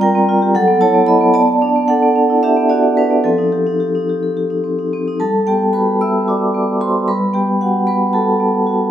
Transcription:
Already playing: G3 C4 D5 A#5
0.00 F4 A#4 G5
0.15 C4
0.29 F4
0.42 G4
0.55 F#3 A4 F#5
0.68 B3
0.81 E4 C#5 A5
0.94 B3
1.07 E4 D#5 B5
1.21 B3
1.34 B3 D5 A5
1.62 D4
1.76 B3
1.88 D4 A4 F#5
2.02 B3
2.16 D4
2.30 E4
2.43 D4 G4 E5
2.69 D4 F#4 D5
2.83 B3
2.97 D4 B4
3.11 B3
3.24 F3 C4 A4
3.38 D#4
3.52 G4
3.67 D#4
3.80 G4
3.95 D#4
4.09 G4
4.23 A4
4.37 G4
4.50 D#4
4.64 C4
4.79 D#4
4.93 C4
5.08 D#4
5.20 G3 A4 A5
5.47 B3 G4 G5
5.73 F#4 B4 B5
6.01 B3 E5 E6
6.28 F#4 D5 D6
6.55 B3
6.81 F#4 C5 C6
7.08 G3 B4 B5
7.33 B3 G4 G5
7.61 F#4 F#5
7.87 B3 B4 B5
8.13 F#4 A4 A5
8.40 B3
8.67 F#4

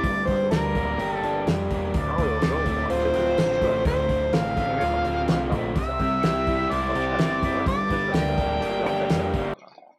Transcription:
Already playing: D5
0.04 G1 G2, kick, open hi-hat
0.26 G1 G3 C5, kick, open hi-hat
0.51 D2 D4 A#4, snare, open hi-hat
0.75 D1 A#3, kick, open hi-hat
0.99 G1 G4, open hi-hat
1.13 A4
1.23 G1 D4, open hi-hat
1.47 F2 G3, snare, open hi-hat
1.70 E1 A#3, kick, open hi-hat
1.94 D1 D2 D5, kick, open hi-hat
2.18 D2 D3, kick, open hi-hat
2.42 D1 C4, snare, open hi-hat
2.66 A3, kick, open hi-hat
2.90 D1 F4 C5, open hi-hat
3.14 D1 C4, open hi-hat
3.38 A1 D3, snare, open hi-hat
3.61 A1 A3, kick, open hi-hat
3.85 D1 D2 C5, kick, open hi-hat
4.09 D1 D3, kick, open hi-hat
4.33 A1 C4 F5, snare, open hi-hat
4.56 A1 A3, kick, open hi-hat
4.80 D1 F4, open hi-hat
5.04 D1 C4, open hi-hat
5.28 C2 D3, snare, open hi-hat
5.52 A#1 A3, kick, open hi-hat
5.76 C2 C3 E5, kick, open hi-hat
6.00 C2 G3 C4, kick, open hi-hat
6.23 C2 E4 G4, snare, open hi-hat
6.47 E4 G4, kick, open hi-hat
6.71 C2 E4 C5 D5, open hi-hat
6.95 C2 G4 C5, open hi-hat
7.18 G1 C4 E4, snare, open hi-hat
7.42 F#1 C4 E4, kick, open hi-hat
7.66 G1 G2 D5, kick, open hi-hat
7.90 G1 D3 G3, kick, open hi-hat
8.14 D2 A#3 D4 G5, snare, open hi-hat
8.37 D1 A#3 D4, kick, open hi-hat
8.62 G1 A#3 G4, open hi-hat
8.85 G1 D4 G4, open hi-hat
9.09 F2 G3 A#3, snare, open hi-hat
9.33 G1 G3 A#3, kick, open hi-hat

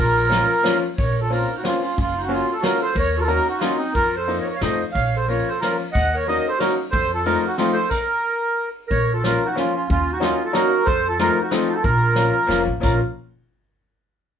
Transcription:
Already playing: A#1
0.00 F4 A#4
0.16 ride
0.29 F3 A#3 C#4 F4, snare, ride
0.63 F3 A#3 C#4 F4, snare, ride
0.98 A#1 A#4 C#5, kick, ride
1.21 F4 A4
1.30 A#3 C4 C#4 F4 A#4, ride
1.54 D#4
1.58 F#4
1.63 A#3 C4 C#4 F4, snare, ride
1.81 C#4 F4, ride
1.96 F#1 C#4, kick, ride
2.01 F4
2.17 D#4
2.22 F#4
2.27 F#3 A#3 C#4 F4
2.31 F4, ride
2.50 F4 A4
2.60 F#3 A#3 C#4 F4 F#4, snare, ride
2.64 A#4
2.80 A4 C5
2.95 D#2 A#4 C#5, kick, ride
3.17 F4 F#4 A4 A#4
3.22 F4 A4
3.27 F#3 A#3 C#4 D#4 F#4 A#4, ride
3.49 D#4 F#4
3.59 F#3 A#3 C#4 D#4 F4, snare, ride
3.77 C4 D#4, ride
3.94 F2 F4 A#4, kick, ride
4.16 A4 C5
4.27 F3 A#3 C4 D#4, ride
4.39 A#4 C#5
4.47 A#4 C#5
4.51 A#4 C#5
4.56 F5
4.61 F2 F3 A3 C4 D#4 C5 D#5, snare, ride
4.92 A#1 C#5 F5, kick, ride
5.16 A4 C5
5.28 F3 A#3 C#4 F4 A#4 C#5, ride
5.48 A4 C5
5.60 F3 A#3 C#4 F4 A#4, snare, ride
5.79 ride
5.92 D#2 D#5 F#5, kick, ride
6.14 A#4 C#5
6.26 F#3 A#3 C#4 D#4 A#4 D#5, ride
6.48 A4 C5
6.58 F#3 A#3 C#4 D#4 F#4 A#4, snare, ride
6.91 F2 A4 C5, kick, ride
7.14 F4 A4
7.25 F3 A3 C4 D#4 F4 A#4, ride
7.47 D#4 F#4
7.57 F3 A3 C4 D#4 F4, snare, ride
7.73 A4 C5, ride
7.89 A#4, kick, crash
8.88 A#1 A#4 C#5, kick, closed hi-hat
9.13 F4 A4
9.23 F3 A#3 C#4 F4 A#4, snare, closed hi-hat
9.46 D#4 F#4
9.55 F3 A#3 C#4 F4, snare, closed hi-hat
9.74 C#4 F4
9.89 D#2 C#4 F4, kick, closed hi-hat
10.12 D#4 F#4
10.20 F#3 A#3 C#4 D#4 F4, snare, closed hi-hat
10.44 F4 A4
10.53 F#3 A#3 C#4 D#4 F#4 A#4, snare, closed hi-hat
10.86 F2 A4 C5, kick, closed hi-hat
11.08 F4 A4
11.19 F3 A3 C4 D#4 F4 A#4, snare, closed hi-hat
11.41 D#4 F#4
11.51 F3 A3 C4 D#4, snare, closed hi-hat
11.55 F4
11.69 D#4 F4 A4
11.74 F#4 A4
11.79 F4 A#4
11.84 A#1 F4, kick, closed hi-hat
12.15 F3 A#3 C#4 F4, snare, closed hi-hat
12.47 F1 F3 A#3 C#4 F4, snare, closed hi-hat
12.67 A1
12.80 A#1 F3 A#3 C#4 F4 A#4, kick, crash

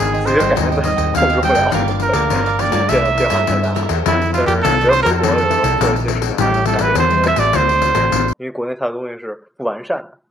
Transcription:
Already playing: C4 D#4 G#4 C5 D#5
0.00 G#1 D#3
0.12 C5 D#5 G5, pandeiro
0.26 G#4 C5 D#5 G5, pandeiro
0.39 G#1 G3 C4 D#4 C5 D#5 G5, pandeiro
0.55 D#2 G#2 G#4 C5 D#5 G5, pandeiro
0.71 C5 D#5 G5, pandeiro
0.84 G3 C4 D#4 D#5, pandeiro
0.97 D#2 C5 D#5 G5, pandeiro
1.13 D#2 D#3 F5, muted cavaquinho stroke, pandeiro
1.30 C5 D#5 G5, pandeiro
1.42 G3 C4 D#4 G#4 C5 D#5 G5, pandeiro
1.55 F#1 C5 D#5 G5, pandeiro
1.72 G1 G2 F3 A#3 D4 G4 A#4 D5 F5, pandeiro
1.88 A#4 D5 F5, pandeiro
2.00 A#4, muted cavaquinho stroke, pandeiro
2.13 D2 F3 A#3 D4 A#4 D5 F5, pandeiro
2.30 G1 D3, pandeiro
2.46 A#4 D5 F5, pandeiro
2.59 F3 A#3 D4 G4 A#4 D5 F5, pandeiro
2.72 G2 A#4 D5 F5, pandeiro
2.89 C2 C3 A#3 E4 A4 A#4 C5 E5, pandeiro
3.04 A#4 C5 E5, pandeiro
3.18 pandeiro
3.29 G2 A#3 E4 A4 A#4 C5 E5, pandeiro
3.47 G2, muted cavaquinho stroke, pandeiro
3.63 A#4 C5 E5, pandeiro
3.75 A#3 E4 A4 A#4 C5 E5, pandeiro
3.89 E2 A#4 C5 E5, pandeiro
4.06 F2 F3 C4 E4 A4, pandeiro
4.21 pandeiro
4.33 F4, pandeiro
4.46 F2 C4 E4 G4 A4, pandeiro
4.62 C2 C3 A4, pandeiro
4.81 pandeiro
4.89 C5, pandeiro
5.03 F2 C4 E4 A4 A#4, pandeiro
5.19 F3 A4
5.23 pandeiro
5.38 pandeiro
5.50 C4 E4 A4, pandeiro
5.64 C2, pandeiro
5.80 A#1 C3, pandeiro
5.96 pandeiro
6.08 C4 E4 A4, pandeiro
6.22 pandeiro
6.37 A1 A2 G3 C4 E4 G4, pandeiro
6.54 pandeiro
6.65 G3 C4 E4 A4, pandeiro
6.79 A1 B4, pandeiro
6.95 E2 E3 C5, pandeiro
7.10 G3 C4 E4, pandeiro
7.24 E5, pandeiro
7.36 A1 A3 C4 F#4 D5, pandeiro
7.53 D2 D3 C5, pandeiro
7.69 pandeiro
7.82 pandeiro
7.95 A1 A3 C4 F#4, pandeiro
8.12 A1 A2, pandeiro
8.28 pandeiro

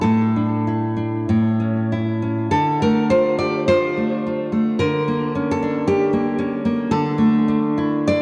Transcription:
0.01 A2 A4
0.36 D4
0.67 E4
0.96 D4
1.29 A2
1.60 C#4
1.92 E4
2.22 C#4
2.51 D3 A4
2.82 A3 A#4
3.10 F4 C5
3.39 G4 D5
3.68 F4 C5
3.97 A3
4.27 F4
4.52 A3
4.79 D3 A#4
5.08 A#3
5.35 C#4
5.51 A4
5.63 D4
5.87 C#4 G4
6.13 A#3
6.38 C#4
6.65 A#3
6.91 D3 A4
7.18 A3
7.48 D4
7.78 E4
8.07 D4 D5

